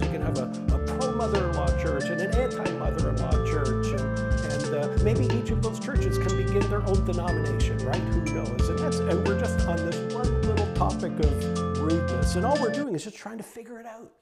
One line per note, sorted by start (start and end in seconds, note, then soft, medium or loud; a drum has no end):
0.00 0.74 C3 medium
0.00 0.53 F3 loud
0.00 0.36 A3 medium
0.00 1.68 C4 medium
0.00 0.21 D4 medium
0.00 0.32 A4 medium
0.00 cross-stick loud
0.00 shaker soft
0.21 0.30 A1 medium
0.21 1.87 D4 medium
0.35 2.01 A3 medium
0.35 shaker medium
0.54 0.74 F3 medium
0.54 shaker soft
0.68 1.91 D2 loud
0.68 1.07 D3 medium
0.68 1.36 A4 loud
0.68 kick loud
0.68 shaker soft
0.87 1.07 F3 medium
0.87 shaker soft
1.01 1.19 C3 medium
1.01 1.33 D6 medium
1.01 shaker medium
1.20 1.34 C3 medium
1.20 shaker soft
1.22 shaker soft
1.30 shaker soft
1.32 cross-stick loud
1.32 shaker soft
1.35 2.38 C3 medium
1.35 2.02 C5 loud
1.35 shaker soft
1.53 2.18 F3 medium
1.53 shaker soft
1.67 3.33 C4 medium
1.67 kick loud
1.67 shaker medium
1.86 4.67 D4 medium
1.86 shaker soft
2.00 3.66 A3 medium
2.00 2.35 D5 loud
2.00 2.32 A6 medium
2.00 shaker soft
2.18 2.38 F3 medium
2.18 shaker soft
2.32 2.71 D3 medium
2.32 2.99 A4 medium
2.32 2.65 E6 medium
2.32 kick loud
2.32 shaker medium
2.51 2.71 F3 medium
2.51 shaker soft
2.66 2.84 C3 medium
2.66 cross-stick loud
2.66 shaker soft
2.85 2.99 C3 medium
2.85 kick medium
2.98 3.21 A1 medium
2.98 3.37 C3 medium
2.98 shaker medium
3.17 3.37 F3 loud
3.17 shaker soft
3.31 4.55 A1 medium
3.31 4.96 C4 medium
3.31 3.95 A4 loud
3.31 3.64 D6 medium
3.31 kick loud
3.31 shaker soft
3.51 5.15 E4 medium
3.51 shaker soft
3.65 5.30 A3 medium
3.65 shaker medium
3.83 4.16 G3 medium
3.83 shaker soft
3.93 3.99 D5 medium
3.98 4.36 E3 loud
3.98 4.67 C5 loud
3.98 shaker soft
4.16 4.81 G3 medium
4.16 shaker soft
4.31 4.48 C3 medium
4.31 kick loud
4.31 shaker soft
4.37 shaker soft
4.42 shaker soft
4.49 4.63 C3 medium
4.49 shaker medium
4.53 shaker medium
4.59 shaker medium
4.64 5.95 C3 medium
4.64 4.98 A4 loud
4.64 cross-stick soft
4.64 shaker soft
4.82 5.47 G3 loud
4.82 shaker soft
4.96 5.08 E1 medium
4.96 6.61 C4 medium
4.96 5.60 A4 medium
4.96 kick loud
4.96 shaker medium
5.15 5.34 A1 loud
5.15 6.80 E4 medium
5.15 shaker soft
5.23 shaker soft
5.30 6.94 A3 medium
5.30 cross-stick loud
5.48 5.57 E1 medium
5.48 5.80 G3 medium
5.63 6.01 E3 loud
5.63 shaker medium
5.81 6.46 G3 medium
5.81 shaker soft
5.95 7.19 A1 loud
5.95 6.13 C3 medium
5.95 6.91 G4 loud
5.95 kick loud
5.95 shaker soft
6.14 6.28 C3 medium
6.14 shaker soft
6.29 7.78 C3 medium
6.29 6.61 D6 medium
6.29 shaker medium
6.47 7.13 G3 medium
6.47 shaker soft
6.61 7.60 C4 medium
6.61 cross-stick medium
6.61 shaker soft
6.80 8.26 E4 medium
6.87 shaker soft
6.94 7.94 A3 medium
6.94 kick loud
6.94 shaker medium
7.13 7.45 G3 medium
7.13 shaker soft
7.27 8.51 A1 medium
7.27 7.82 E3 loud
7.27 7.82 A4 medium
7.27 7.59 A6 medium
7.27 shaker soft
7.45 8.44 G3 medium
7.45 shaker soft
7.60 8.92 C4 medium
7.60 kick loud
7.60 shaker medium
7.79 8.58 C3 medium
7.79 7.94 G4 medium
7.79 shaker soft
7.93 9.25 A3 medium
7.93 8.42 E4 medium
7.93 cross-stick loud
7.93 shaker soft
8.12 8.65 E3 medium
8.12 kick medium
8.12 shaker soft
8.26 8.84 E4 loud
8.26 8.58 D7 medium
8.26 shaker medium
8.45 8.65 G3 medium
8.45 shaker soft
8.59 9.82 F2 medium
8.59 9.64 C3 medium
8.59 9.27 A4 loud
8.59 8.91 D6 medium
8.59 kick loud
8.59 open hi-hat medium
8.59 shaker soft
8.77 9.43 F3 medium
8.77 open hi-hat soft
8.77 shaker soft
8.92 10.57 C4 medium
8.92 shaker medium
9.11 10.76 D4 medium
9.11 open hi-hat soft
9.11 shaker soft
9.25 10.91 A3 medium
9.25 9.95 C5 loud
9.25 cross-stick medium
9.25 open hi-hat medium
9.25 shaker soft
9.44 9.64 F3 medium
9.44 open hi-hat soft
9.44 shaker soft
9.58 9.97 D3 medium
9.58 kick loud
9.58 shaker medium
9.76 9.97 F3 medium
9.76 open hi-hat soft
9.76 shaker soft
9.91 10.09 C3 medium
9.91 10.25 A4 loud
9.91 cross-stick soft
9.91 open hi-hat medium
9.91 shaker soft
10.10 10.23 C3 medium
10.10 open hi-hat soft
10.10 shaker soft
10.24 10.36 C2 medium
10.24 11.29 C3 medium
10.24 10.87 A4 loud
10.24 kick loud
10.24 shaker medium
10.43 10.61 F2 loud
10.43 11.08 F3 loud
10.43 open hi-hat soft
10.43 shaker soft
10.57 12.23 C4 medium
10.57 cross-stick loud
10.57 open hi-hat medium
10.57 shaker soft
10.75 10.85 C2 medium
10.75 12.41 D4 medium
10.75 open hi-hat soft
10.90 12.56 A3 medium
10.90 shaker medium
10.99 shaker soft
11.09 11.29 F3 medium
11.23 12.46 F2 loud
11.23 11.62 D3 medium
11.23 11.90 A4 medium
11.23 kick loud
11.23 open hi-hat medium
11.23 shaker soft
11.41 11.62 F3 medium
11.41 open hi-hat soft
11.41 shaker soft
11.56 11.74 C3 medium
11.56 11.88 D6 medium
11.56 shaker medium
11.75 11.89 C3 medium
11.75 open hi-hat soft
11.75 shaker soft
11.88 12.85 C3 medium
11.88 12.57 C5 medium
11.88 open hi-hat medium
11.88 shaker soft
12.08 12.73 F3 loud
12.08 open hi-hat soft
12.08 shaker soft
12.22 12.85 C4 medium
12.22 kick loud
12.22 shaker medium
12.31 open hi-hat soft
12.41 12.85 D4 medium
12.41 shaker soft
12.51 shaker soft
12.55 12.85 A3 medium
12.55 12.85 D5 loud
12.55 12.85 A6 medium
12.55 open hi-hat medium
12.55 shaker soft
12.62 shaker soft
12.74 12.85 F3 medium
12.74 open hi-hat soft
12.74 shaker soft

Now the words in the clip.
You can have a, a pro mother in law church and an anti mother in law church. And, and uh, maybe each of those churches can begin their own denomination, right? Who knows? And, that's, and we're just on this one little topic of rudeness. And all we're doing is just trying to figure it out.